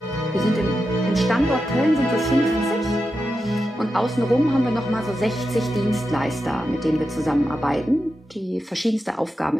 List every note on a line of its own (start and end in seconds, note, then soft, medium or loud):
0.07 0.18 B1 soft
0.07 0.34 D#3 medium
0.07 0.33 A4 soft
0.07 0.33 B4 soft
0.07 0.32 D#5 soft
0.33 0.43 B1 soft
0.33 0.74 E3 medium
0.33 0.83 B3 medium
0.33 0.60 A4 soft
0.33 0.60 B4 soft
0.33 0.59 D#5 soft
0.61 0.70 B1 soft
0.61 0.85 A4 soft
0.61 0.84 B4 soft
0.61 0.86 D#5 soft
0.74 0.87 F#3 medium
0.86 0.96 B1 soft
0.86 1.39 F#3 medium
0.86 1.39 D#4 medium
0.86 1.12 A4 soft
0.86 1.12 B4 soft
0.86 1.13 D#5 soft
1.14 1.22 B1 soft
1.14 1.40 A4 soft
1.14 1.39 B4 soft
1.14 1.40 D#5 soft
1.40 1.48 B1 medium
1.40 1.67 E3 medium
1.40 3.13 E4 medium
1.40 1.67 G#4 soft
1.40 1.67 B4 soft
1.40 1.66 E5 soft
1.67 1.76 B1 soft
1.67 1.95 G#3 medium
1.67 1.95 G#4 soft
1.67 1.95 B4 soft
1.67 1.94 E5 soft
1.95 2.04 B1 soft
1.95 2.37 B3 medium
1.95 2.23 G#4 soft
1.95 2.23 B4 soft
1.95 2.23 E5 soft
2.24 2.32 B1 soft
2.24 2.52 G#4 soft
2.24 2.52 B4 soft
2.24 2.52 E5 soft
2.38 2.52 A#3 medium
2.53 2.61 B1 soft
2.53 2.82 G#3 medium
2.53 2.82 G#4 soft
2.53 2.82 B4 soft
2.53 2.82 E5 soft
2.83 2.91 B1 soft
2.83 2.92 G#3 soft
2.83 3.13 G#4 soft
2.83 3.13 B4 soft
2.83 3.12 E5 soft
3.12 3.20 B1 soft
3.12 3.44 G#3 soft
3.12 3.43 A#3 medium
3.12 3.43 G#4 soft
3.12 3.44 B4 soft
3.12 3.44 E5 soft
3.44 3.52 B1 soft
3.44 3.75 G#3 soft
3.44 3.75 G#4 soft
3.44 3.75 B4 soft
3.44 3.76 E5 soft
3.75 7.74 B1 soft
3.75 7.74 B3 soft
3.75 7.75 F#4 soft
3.75 7.74 B4 soft
3.75 7.77 D#5 soft